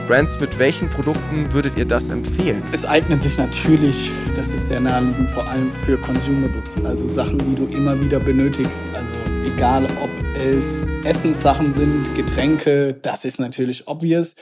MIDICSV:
0, 0, Header, 1, 5, 480
1, 0, Start_track
1, 0, Tempo, 625000
1, 1359, Time_signature, 4, 2, 24, 8
1, 9670, End_track
2, 0, Start_track
2, 0, Title_t, "Muted trumpet"
2, 0, Program_c, 0, 59
2, 0, Note_on_c, 0, 76, 108
2, 81, Note_on_c, 0, 75, 90
2, 93, Note_off_c, 0, 76, 0
2, 311, Note_off_c, 0, 75, 0
2, 315, Note_on_c, 0, 73, 83
2, 419, Note_on_c, 0, 71, 91
2, 431, Note_off_c, 0, 73, 0
2, 565, Note_on_c, 0, 70, 88
2, 577, Note_off_c, 0, 71, 0
2, 654, Note_on_c, 0, 68, 81
2, 665, Note_off_c, 0, 70, 0
2, 886, Note_off_c, 0, 68, 0
2, 891, Note_on_c, 0, 66, 85
2, 1039, Note_on_c, 0, 64, 76
2, 1051, Note_off_c, 0, 66, 0
2, 1129, Note_on_c, 0, 63, 67
2, 1141, Note_off_c, 0, 64, 0
2, 1364, Note_off_c, 0, 63, 0
2, 1841, Note_on_c, 0, 64, 78
2, 1989, Note_off_c, 0, 64, 0
2, 2008, Note_on_c, 0, 66, 76
2, 2152, Note_off_c, 0, 66, 0
2, 2156, Note_on_c, 0, 68, 85
2, 2313, Note_on_c, 0, 70, 96
2, 2324, Note_off_c, 0, 68, 0
2, 2476, Note_off_c, 0, 70, 0
2, 2481, Note_on_c, 0, 71, 88
2, 2638, Note_on_c, 0, 70, 79
2, 2649, Note_off_c, 0, 71, 0
2, 2796, Note_on_c, 0, 68, 87
2, 2808, Note_off_c, 0, 70, 0
2, 2958, Note_on_c, 0, 66, 84
2, 2969, Note_off_c, 0, 68, 0
2, 3118, Note_off_c, 0, 66, 0
2, 3122, Note_on_c, 0, 68, 93
2, 3269, Note_off_c, 0, 68, 0
2, 3286, Note_on_c, 0, 70, 98
2, 3431, Note_off_c, 0, 70, 0
2, 3447, Note_on_c, 0, 71, 94
2, 3592, Note_off_c, 0, 71, 0
2, 3612, Note_on_c, 0, 73, 97
2, 3773, Note_on_c, 0, 75, 105
2, 3785, Note_off_c, 0, 73, 0
2, 3926, Note_off_c, 0, 75, 0
2, 3936, Note_on_c, 0, 76, 101
2, 4097, Note_on_c, 0, 75, 99
2, 4108, Note_off_c, 0, 76, 0
2, 4246, Note_on_c, 0, 73, 107
2, 4258, Note_off_c, 0, 75, 0
2, 4399, Note_off_c, 0, 73, 0
2, 4403, Note_on_c, 0, 71, 94
2, 4571, Note_on_c, 0, 70, 94
2, 4582, Note_off_c, 0, 71, 0
2, 5285, Note_off_c, 0, 70, 0
2, 5948, Note_on_c, 0, 75, 113
2, 6072, Note_off_c, 0, 75, 0
2, 6076, Note_on_c, 0, 73, 97
2, 6168, Note_on_c, 0, 71, 103
2, 6180, Note_off_c, 0, 73, 0
2, 6550, Note_on_c, 0, 70, 97
2, 6561, Note_off_c, 0, 71, 0
2, 6886, Note_on_c, 0, 68, 104
2, 6897, Note_off_c, 0, 70, 0
2, 7510, Note_off_c, 0, 68, 0
2, 7517, Note_on_c, 0, 71, 106
2, 7821, Note_off_c, 0, 71, 0
2, 7856, Note_on_c, 0, 70, 98
2, 8093, Note_on_c, 0, 68, 92
2, 8104, Note_off_c, 0, 70, 0
2, 8234, Note_off_c, 0, 68, 0
2, 8241, Note_on_c, 0, 68, 79
2, 8320, Note_off_c, 0, 68, 0
2, 8343, Note_on_c, 0, 70, 85
2, 8469, Note_off_c, 0, 70, 0
2, 8485, Note_on_c, 0, 71, 80
2, 8562, Note_off_c, 0, 71, 0
2, 8576, Note_on_c, 0, 64, 80
2, 8721, Note_on_c, 0, 66, 81
2, 8732, Note_off_c, 0, 64, 0
2, 8808, Note_on_c, 0, 68, 90
2, 8820, Note_off_c, 0, 66, 0
2, 9002, Note_off_c, 0, 68, 0
2, 9007, Note_on_c, 0, 67, 76
2, 9039, Note_on_c, 0, 68, 94
2, 9050, Note_off_c, 0, 67, 0
2, 9525, Note_on_c, 0, 70, 96
2, 9537, Note_off_c, 0, 68, 0
2, 9670, Note_off_c, 0, 70, 0
2, 9670, End_track
3, 0, Start_track
3, 0, Title_t, "Tine electric piano"
3, 0, Program_c, 1, 4
3, 0, Note_on_c, 1, 52, 63
3, 0, Note_on_c, 1, 56, 60
3, 0, Note_on_c, 1, 66, 69
3, 0, Note_on_c, 1, 71, 61
3, 1323, Note_off_c, 1, 52, 0
3, 1325, Note_off_c, 1, 56, 0
3, 1333, Note_off_c, 1, 66, 0
3, 1352, Note_on_c, 1, 52, 63
3, 1354, Note_off_c, 1, 71, 0
3, 1354, Note_on_c, 1, 59, 56
3, 1361, Note_on_c, 1, 63, 56
3, 1367, Note_on_c, 1, 66, 69
3, 2766, Note_off_c, 1, 52, 0
3, 2768, Note_off_c, 1, 59, 0
3, 2771, Note_off_c, 1, 63, 0
3, 2774, Note_off_c, 1, 66, 0
3, 2790, Note_on_c, 1, 52, 65
3, 2797, Note_on_c, 1, 58, 60
3, 2801, Note_on_c, 1, 66, 72
3, 2803, Note_on_c, 1, 61, 63
3, 3269, Note_on_c, 1, 51, 64
3, 3270, Note_off_c, 1, 61, 0
3, 3273, Note_on_c, 1, 59, 61
3, 3274, Note_off_c, 1, 52, 0
3, 3278, Note_off_c, 1, 58, 0
3, 3279, Note_on_c, 1, 61, 62
3, 3280, Note_off_c, 1, 66, 0
3, 3287, Note_on_c, 1, 70, 68
3, 5163, Note_off_c, 1, 51, 0
3, 5165, Note_off_c, 1, 59, 0
3, 5168, Note_off_c, 1, 61, 0
3, 5172, Note_off_c, 1, 70, 0
3, 5187, Note_on_c, 1, 54, 73
3, 5193, Note_on_c, 1, 63, 72
3, 5201, Note_on_c, 1, 64, 69
3, 5205, Note_on_c, 1, 68, 84
3, 7082, Note_off_c, 1, 54, 0
3, 7085, Note_off_c, 1, 63, 0
3, 7089, Note_off_c, 1, 64, 0
3, 7091, Note_off_c, 1, 68, 0
3, 7109, Note_on_c, 1, 54, 62
3, 7115, Note_on_c, 1, 59, 60
3, 7119, Note_on_c, 1, 64, 66
3, 7127, Note_on_c, 1, 68, 73
3, 8054, Note_off_c, 1, 54, 0
3, 8058, Note_off_c, 1, 59, 0
3, 8059, Note_off_c, 1, 64, 0
3, 8064, Note_off_c, 1, 68, 0
3, 8076, Note_on_c, 1, 52, 68
3, 8085, Note_on_c, 1, 61, 60
3, 8092, Note_on_c, 1, 63, 62
3, 8098, Note_on_c, 1, 70, 78
3, 9018, Note_off_c, 1, 52, 0
3, 9023, Note_off_c, 1, 61, 0
3, 9024, Note_on_c, 1, 64, 61
3, 9026, Note_off_c, 1, 63, 0
3, 9029, Note_off_c, 1, 70, 0
3, 9029, Note_on_c, 1, 59, 56
3, 9039, Note_on_c, 1, 63, 60
3, 9044, Note_on_c, 1, 66, 74
3, 9670, Note_off_c, 1, 59, 0
3, 9670, Note_off_c, 1, 63, 0
3, 9670, Note_off_c, 1, 64, 0
3, 9670, Note_off_c, 1, 66, 0
3, 9670, End_track
4, 0, Start_track
4, 0, Title_t, "Upright bass"
4, 0, Program_c, 2, 32
4, 0, Note_on_c, 2, 46, 93
4, 373, Note_off_c, 2, 46, 0
4, 396, Note_on_c, 2, 44, 86
4, 853, Note_off_c, 2, 44, 0
4, 874, Note_on_c, 2, 36, 95
4, 1332, Note_off_c, 2, 36, 0
4, 1361, Note_on_c, 2, 37, 96
4, 1816, Note_off_c, 2, 37, 0
4, 1833, Note_on_c, 2, 34, 84
4, 2292, Note_off_c, 2, 34, 0
4, 2319, Note_on_c, 2, 35, 88
4, 2775, Note_off_c, 2, 35, 0
4, 2804, Note_on_c, 2, 30, 96
4, 3257, Note_off_c, 2, 30, 0
4, 3279, Note_on_c, 2, 35, 101
4, 3735, Note_off_c, 2, 35, 0
4, 3761, Note_on_c, 2, 34, 90
4, 4216, Note_off_c, 2, 34, 0
4, 4241, Note_on_c, 2, 35, 85
4, 4696, Note_off_c, 2, 35, 0
4, 4720, Note_on_c, 2, 37, 89
4, 4947, Note_off_c, 2, 37, 0
4, 4957, Note_on_c, 2, 39, 89
4, 5186, Note_off_c, 2, 39, 0
4, 5200, Note_on_c, 2, 40, 109
4, 5655, Note_off_c, 2, 40, 0
4, 5678, Note_on_c, 2, 37, 96
4, 6134, Note_off_c, 2, 37, 0
4, 6160, Note_on_c, 2, 39, 90
4, 6615, Note_off_c, 2, 39, 0
4, 6640, Note_on_c, 2, 40, 101
4, 7095, Note_off_c, 2, 40, 0
4, 7116, Note_on_c, 2, 42, 116
4, 7573, Note_off_c, 2, 42, 0
4, 7606, Note_on_c, 2, 39, 88
4, 8058, Note_off_c, 2, 39, 0
4, 8081, Note_on_c, 2, 37, 106
4, 8535, Note_off_c, 2, 37, 0
4, 8566, Note_on_c, 2, 36, 85
4, 9018, Note_off_c, 2, 36, 0
4, 9040, Note_on_c, 2, 37, 100
4, 9495, Note_off_c, 2, 37, 0
4, 9526, Note_on_c, 2, 39, 88
4, 9670, Note_off_c, 2, 39, 0
4, 9670, End_track
5, 0, Start_track
5, 0, Title_t, "Drums"
5, 157, Note_on_c, 9, 36, 80
5, 234, Note_off_c, 9, 36, 0
5, 302, Note_on_c, 9, 51, 51
5, 309, Note_on_c, 9, 38, 33
5, 378, Note_off_c, 9, 51, 0
5, 386, Note_off_c, 9, 38, 0
5, 399, Note_on_c, 9, 51, 65
5, 476, Note_off_c, 9, 51, 0
5, 635, Note_on_c, 9, 36, 86
5, 712, Note_off_c, 9, 36, 0
5, 789, Note_on_c, 9, 51, 64
5, 866, Note_off_c, 9, 51, 0
5, 877, Note_on_c, 9, 44, 55
5, 877, Note_on_c, 9, 51, 70
5, 884, Note_on_c, 9, 38, 108
5, 953, Note_off_c, 9, 44, 0
5, 953, Note_off_c, 9, 51, 0
5, 961, Note_off_c, 9, 38, 0
5, 1043, Note_on_c, 9, 38, 31
5, 1117, Note_on_c, 9, 36, 88
5, 1120, Note_off_c, 9, 38, 0
5, 1194, Note_off_c, 9, 36, 0
5, 1271, Note_on_c, 9, 51, 48
5, 1348, Note_off_c, 9, 51, 0
5, 1359, Note_on_c, 9, 36, 108
5, 1360, Note_on_c, 9, 51, 64
5, 1435, Note_off_c, 9, 36, 0
5, 1437, Note_off_c, 9, 51, 0
5, 1607, Note_on_c, 9, 38, 33
5, 1683, Note_off_c, 9, 38, 0
5, 1746, Note_on_c, 9, 36, 91
5, 1749, Note_on_c, 9, 51, 61
5, 1822, Note_off_c, 9, 36, 0
5, 1826, Note_off_c, 9, 51, 0
5, 1834, Note_on_c, 9, 44, 51
5, 1834, Note_on_c, 9, 51, 71
5, 1838, Note_on_c, 9, 38, 104
5, 1911, Note_off_c, 9, 44, 0
5, 1911, Note_off_c, 9, 51, 0
5, 1915, Note_off_c, 9, 38, 0
5, 2223, Note_on_c, 9, 51, 52
5, 2300, Note_off_c, 9, 51, 0
5, 2318, Note_on_c, 9, 36, 67
5, 2320, Note_on_c, 9, 51, 64
5, 2395, Note_off_c, 9, 36, 0
5, 2397, Note_off_c, 9, 51, 0
5, 2468, Note_on_c, 9, 36, 91
5, 2545, Note_off_c, 9, 36, 0
5, 2709, Note_on_c, 9, 51, 70
5, 2786, Note_off_c, 9, 51, 0
5, 2794, Note_on_c, 9, 44, 53
5, 2794, Note_on_c, 9, 51, 73
5, 2802, Note_on_c, 9, 38, 104
5, 2871, Note_off_c, 9, 44, 0
5, 2871, Note_off_c, 9, 51, 0
5, 2879, Note_off_c, 9, 38, 0
5, 2958, Note_on_c, 9, 38, 33
5, 3035, Note_off_c, 9, 38, 0
5, 3187, Note_on_c, 9, 51, 56
5, 3263, Note_off_c, 9, 51, 0
5, 3276, Note_on_c, 9, 51, 68
5, 3278, Note_on_c, 9, 36, 103
5, 3352, Note_off_c, 9, 51, 0
5, 3354, Note_off_c, 9, 36, 0
5, 3519, Note_on_c, 9, 36, 86
5, 3525, Note_on_c, 9, 38, 32
5, 3596, Note_off_c, 9, 36, 0
5, 3601, Note_off_c, 9, 38, 0
5, 3670, Note_on_c, 9, 51, 59
5, 3747, Note_off_c, 9, 51, 0
5, 3753, Note_on_c, 9, 44, 48
5, 3753, Note_on_c, 9, 51, 68
5, 3758, Note_on_c, 9, 38, 109
5, 3830, Note_off_c, 9, 44, 0
5, 3830, Note_off_c, 9, 51, 0
5, 3835, Note_off_c, 9, 38, 0
5, 4000, Note_on_c, 9, 36, 82
5, 4077, Note_off_c, 9, 36, 0
5, 4147, Note_on_c, 9, 51, 55
5, 4224, Note_off_c, 9, 51, 0
5, 4241, Note_on_c, 9, 51, 60
5, 4318, Note_off_c, 9, 51, 0
5, 4477, Note_on_c, 9, 36, 87
5, 4554, Note_off_c, 9, 36, 0
5, 4633, Note_on_c, 9, 51, 68
5, 4710, Note_off_c, 9, 51, 0
5, 4719, Note_on_c, 9, 44, 53
5, 4719, Note_on_c, 9, 51, 71
5, 4727, Note_on_c, 9, 38, 111
5, 4795, Note_off_c, 9, 44, 0
5, 4795, Note_off_c, 9, 51, 0
5, 4803, Note_off_c, 9, 38, 0
5, 4882, Note_on_c, 9, 38, 32
5, 4958, Note_off_c, 9, 38, 0
5, 4958, Note_on_c, 9, 36, 89
5, 5035, Note_off_c, 9, 36, 0
5, 5110, Note_on_c, 9, 51, 51
5, 5187, Note_off_c, 9, 51, 0
5, 5199, Note_on_c, 9, 36, 103
5, 5200, Note_on_c, 9, 51, 63
5, 5276, Note_off_c, 9, 36, 0
5, 5277, Note_off_c, 9, 51, 0
5, 5443, Note_on_c, 9, 38, 35
5, 5520, Note_off_c, 9, 38, 0
5, 5587, Note_on_c, 9, 36, 92
5, 5590, Note_on_c, 9, 51, 57
5, 5663, Note_off_c, 9, 36, 0
5, 5667, Note_off_c, 9, 51, 0
5, 5675, Note_on_c, 9, 44, 49
5, 5675, Note_on_c, 9, 51, 74
5, 5680, Note_on_c, 9, 38, 102
5, 5752, Note_off_c, 9, 44, 0
5, 5752, Note_off_c, 9, 51, 0
5, 5757, Note_off_c, 9, 38, 0
5, 6064, Note_on_c, 9, 51, 54
5, 6140, Note_off_c, 9, 51, 0
5, 6158, Note_on_c, 9, 36, 73
5, 6164, Note_on_c, 9, 51, 65
5, 6235, Note_off_c, 9, 36, 0
5, 6240, Note_off_c, 9, 51, 0
5, 6308, Note_on_c, 9, 36, 89
5, 6385, Note_off_c, 9, 36, 0
5, 6548, Note_on_c, 9, 51, 67
5, 6625, Note_off_c, 9, 51, 0
5, 6634, Note_on_c, 9, 44, 49
5, 6634, Note_on_c, 9, 51, 75
5, 6642, Note_on_c, 9, 38, 104
5, 6711, Note_off_c, 9, 44, 0
5, 6711, Note_off_c, 9, 51, 0
5, 6719, Note_off_c, 9, 38, 0
5, 6797, Note_on_c, 9, 38, 30
5, 6874, Note_off_c, 9, 38, 0
5, 7021, Note_on_c, 9, 51, 55
5, 7097, Note_off_c, 9, 51, 0
5, 7113, Note_on_c, 9, 51, 67
5, 7116, Note_on_c, 9, 36, 103
5, 7189, Note_off_c, 9, 51, 0
5, 7192, Note_off_c, 9, 36, 0
5, 7266, Note_on_c, 9, 38, 34
5, 7342, Note_off_c, 9, 38, 0
5, 7355, Note_on_c, 9, 36, 94
5, 7356, Note_on_c, 9, 38, 34
5, 7432, Note_off_c, 9, 36, 0
5, 7433, Note_off_c, 9, 38, 0
5, 7508, Note_on_c, 9, 51, 62
5, 7584, Note_off_c, 9, 51, 0
5, 7594, Note_on_c, 9, 44, 49
5, 7594, Note_on_c, 9, 51, 69
5, 7598, Note_on_c, 9, 38, 108
5, 7670, Note_off_c, 9, 44, 0
5, 7670, Note_off_c, 9, 51, 0
5, 7675, Note_off_c, 9, 38, 0
5, 7839, Note_on_c, 9, 36, 84
5, 7915, Note_off_c, 9, 36, 0
5, 7984, Note_on_c, 9, 51, 59
5, 7991, Note_on_c, 9, 38, 34
5, 8061, Note_off_c, 9, 51, 0
5, 8068, Note_off_c, 9, 38, 0
5, 8085, Note_on_c, 9, 51, 66
5, 8161, Note_off_c, 9, 51, 0
5, 8318, Note_on_c, 9, 36, 95
5, 8395, Note_off_c, 9, 36, 0
5, 8471, Note_on_c, 9, 51, 69
5, 8547, Note_off_c, 9, 51, 0
5, 8555, Note_on_c, 9, 44, 58
5, 8555, Note_on_c, 9, 51, 74
5, 8563, Note_on_c, 9, 38, 104
5, 8632, Note_off_c, 9, 44, 0
5, 8632, Note_off_c, 9, 51, 0
5, 8640, Note_off_c, 9, 38, 0
5, 8723, Note_on_c, 9, 38, 34
5, 8796, Note_on_c, 9, 36, 92
5, 8800, Note_off_c, 9, 38, 0
5, 8873, Note_off_c, 9, 36, 0
5, 8948, Note_on_c, 9, 51, 53
5, 9025, Note_off_c, 9, 51, 0
5, 9036, Note_on_c, 9, 51, 65
5, 9037, Note_on_c, 9, 49, 88
5, 9038, Note_on_c, 9, 36, 102
5, 9113, Note_off_c, 9, 49, 0
5, 9113, Note_off_c, 9, 51, 0
5, 9115, Note_off_c, 9, 36, 0
5, 9286, Note_on_c, 9, 38, 30
5, 9362, Note_off_c, 9, 38, 0
5, 9427, Note_on_c, 9, 36, 94
5, 9430, Note_on_c, 9, 51, 59
5, 9504, Note_off_c, 9, 36, 0
5, 9507, Note_off_c, 9, 51, 0
5, 9511, Note_on_c, 9, 44, 50
5, 9511, Note_on_c, 9, 51, 73
5, 9515, Note_on_c, 9, 38, 109
5, 9588, Note_off_c, 9, 44, 0
5, 9588, Note_off_c, 9, 51, 0
5, 9592, Note_off_c, 9, 38, 0
5, 9670, End_track
0, 0, End_of_file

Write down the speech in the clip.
Brands, mit welchen Produkten würdet ihr das empfehlen? Es eignet sich natürlich, das ist sehr naheliegend, vor allem für Consumables, also Sachen, die du immer wieder benötigst. Also egal, ob es Essenssachen sind, Getränke, das ist natürlich obvious.